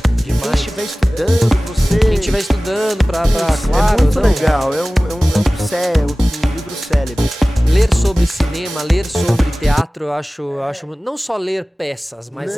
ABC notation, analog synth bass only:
X:1
M:4/4
L:1/16
Q:"Swing 16ths" 1/4=122
K:Ebdor
V:1 name="Analog synth bass" clef=bass
B,,, z B,,, z6 z F,, B,, z2 E,,, B,,, | E,,, z E,,, z6 z E,,, z2 E,,,2 z | A,,, z A,,, z6 z E,, A,, A,,, A,, z2 | B,,, z B,,, z6 z B,,, z2 B,,,2 z |
B,,, z B,,, z6 z F,, B,, z2 E,,, B,,, |]